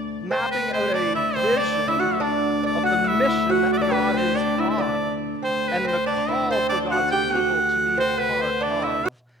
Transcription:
Already playing: D2
0.29 D2 C4 C5
0.51 B4
0.73 C5
0.94 D4 D5
1.15 E4 E5
1.35 C4 C5
1.56 D4 D5
1.88 E4 E5
2.00 F#4 F#5
2.14 E5
2.20 D4 D5
2.63 D4 D5
2.83 F#4 F#5
3.04 E4 E5
3.27 E4
3.49 F#4 F#5
3.73 D5
3.77 E5
3.81 D4 D5
3.91 B3 B4
4.14 C4 C5
4.35 D4 D5
4.58 E4 E5
4.70 E5
4.78 D4 D5
5.42 D2 C4 C5
5.68 B4
5.85 C4 C5
6.06 D4 D5
6.29 E4 E5
6.51 C4 C5
6.69 D4 D5
6.91 F#4 F#5
7.12 G4 G5
7.33 F#4 F#5
7.98 C4 C5
8.18 B3 B4
8.41 C5
8.61 D4 D5
8.82 E4 E5

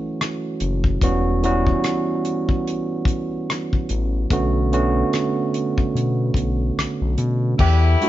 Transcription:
Already playing: E3 F#3 A3 C#4 F#4
0.21 cross-stick, closed hi-hat
0.60 F#1, closed hi-hat
0.84 kick
1.01 E1 E3 G3 B3 C#4 F#4, kick, closed hi-hat
1.43 E3 G3 B3 C#4 F#4, closed hi-hat
1.67 kick
1.84 cross-stick, closed hi-hat
2.25 closed hi-hat
2.49 kick
2.67 closed hi-hat
3.05 kick, closed hi-hat
3.50 cross-stick, closed hi-hat
3.73 kick
3.89 A1, closed hi-hat
4.30 B1 D3 A3 B3 C#4 F#4, kick, closed hi-hat
4.72 D3 A3 B3 C#4 F#4, closed hi-hat
5.13 cross-stick, closed hi-hat
5.54 closed hi-hat
5.78 kick
5.95 B2, closed hi-hat
6.34 B1, kick, closed hi-hat
6.77 B1, cross-stick, closed hi-hat
7.01 B1
7.18 B2, closed hi-hat
7.59 E2 A3 B3 E4 G4, kick, crash
8.01 G3 A3 D4 F#4, closed hi-hat

